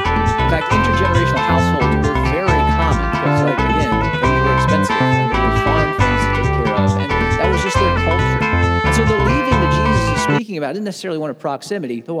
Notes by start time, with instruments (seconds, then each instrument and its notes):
Already playing: clean electric guitar B4
0.05 analog synth bass E1, clean electric guitar D4 G4, trumpet A4, low agogo, shekere
0.16 clean electric guitar G4, high conga
0.27 shekere
0.38 analog synth bass C2, clean electric guitar B4, low agogo
0.48 clean electric guitar D4, trumpet B4, muted clean electric guitar stroke, low conga, shekere
0.61 clean electric guitar A4
0.70 analog synth bass F1, clean electric guitar F3 C4 G4 A4, trumpet C5, muted clean electric guitar stroke, low agogo, shekere
0.92 clean electric guitar F4 A4, muted clean electric guitar stroke, high conga, shekere
0.97 clean electric guitar C4
1.05 low agogo
1.15 analog synth bass C2, clean electric guitar B4, trumpet C5, low conga, shekere
1.36 clean electric guitar F4 A4 C5, trumpet A4, high conga, low conga, low agogo, shekere
1.49 analog synth bass F2
1.58 clean electric guitar A4, shekere
1.80 analog synth bass D2, clean electric guitar C4 F4 G4 A4, trumpet G4, low agogo, shekere
1.91 high conga
2.04 clean electric guitar F4, shekere
2.15 analog synth bass C2, low agogo
2.23 clean electric guitar C4 F4 G4 A4, low conga, shekere
2.46 analog synth bass D2, clean electric guitar F3 A3 E4 A4, trumpet A4, low agogo, shekere
2.60 clean electric guitar A4
2.69 clean electric guitar A3 E4 A4, high conga, low conga, shekere
2.81 clean electric guitar G4, low agogo
2.91 analog synth bass A1, trumpet F4, low conga, shekere
3.03 clean electric guitar G4
3.12 clean electric guitar A3 E4 A4, high conga, low conga, low agogo, shekere
3.25 analog synth bass D3, clean electric guitar A4
3.37 shekere
3.47 clean electric guitar B4
3.58 analog synth bass C2, clean electric guitar A3 A4, trumpet A4, low agogo, shekere
3.69 clean electric guitar A4, high conga
3.80 shekere
3.91 analog synth bass A1, high conga, low agogo
4.01 clean electric guitar A3 A4, trumpet B4, muted clean electric guitar stroke, low conga, shekere
4.13 clean electric guitar B4, low conga
4.22 analog synth bass C2, clean electric guitar E3 C4 E4 G4, trumpet C5, low agogo, shekere
4.45 clean electric guitar C4 E4 G4 A4
4.58 low agogo
4.67 analog synth bass G2, clean electric guitar B4, trumpet C5, low conga, shekere
4.89 clean electric guitar C4 E4 G4 C5, trumpet A4, high conga, low agogo, shekere
5.00 analog synth bass C3
5.12 clean electric guitar A4, shekere
5.32 analog synth bass A1, clean electric guitar C4 E4 G4, trumpet G4, low agogo, shekere
5.45 high conga
5.56 clean electric guitar E4, shekere
5.66 analog synth bass A1, low agogo
5.76 clean electric guitar C4 E4 G4, low conga, shekere
5.98 analog synth bass G1, clean electric guitar B3 D4 G4 A4, trumpet B4, low agogo, shekere
6.11 clean electric guitar A4
6.20 clean electric guitar D4 G4, high conga, shekere
6.33 clean electric guitar G4, low agogo
6.43 analog synth bass D2, trumpet G4, low conga, shekere
6.65 clean electric guitar D4 G4, high conga, low conga, low agogo, shekere
6.77 analog synth bass G2, clean electric guitar D4
6.88 shekere
7.00 clean electric guitar B4
7.09 analog synth bass E1, clean electric guitar D4 G4, trumpet A4, low agogo, shekere
7.21 clean electric guitar G4, high conga
7.31 shekere
7.43 analog synth bass D2, clean electric guitar B4, low agogo
7.52 clean electric guitar G4, trumpet B4, shekere
7.56 clean electric guitar D4
7.66 clean electric guitar A4
7.74 analog synth bass F1, clean electric guitar A3 F4 G4, trumpet C5, muted clean electric guitar stroke, low agogo, shekere
7.96 trumpet A4, clean electric guitar A4, muted clean electric guitar stroke, high conga, shekere
8.00 clean electric guitar C4
8.11 low agogo
8.19 analog synth bass C2, clean electric guitar B4, low conga, shekere
8.39 clean electric guitar F4 C5, trumpet A4, high conga, low conga, low agogo, shekere
8.44 clean electric guitar C4
8.53 analog synth bass F2
8.63 clean electric guitar A4, shekere
8.84 analog synth bass D2, clean electric guitar F4 G4, low agogo, shekere
8.96 high conga
9.07 clean electric guitar F4, shekere
9.19 analog synth bass C2, low agogo
9.27 clean electric guitar F4 G4, trumpet C5, low conga, shekere
9.32 clean electric guitar C4
9.51 analog synth bass D2, clean electric guitar F3 E4 A4, muted clean electric guitar stroke, low agogo, shekere
9.64 clean electric guitar A4
9.72 clean electric guitar A3, muted clean electric guitar stroke, high conga, low conga, shekere
9.85 clean electric guitar G4, low agogo
9.95 analog synth bass A1, shekere
10.07 clean electric guitar G4
10.15 clean electric guitar E4, trumpet B4, high conga, low conga, low agogo, shekere
10.19 clean electric guitar A3
10.28 analog synth bass D3, clean electric guitar A4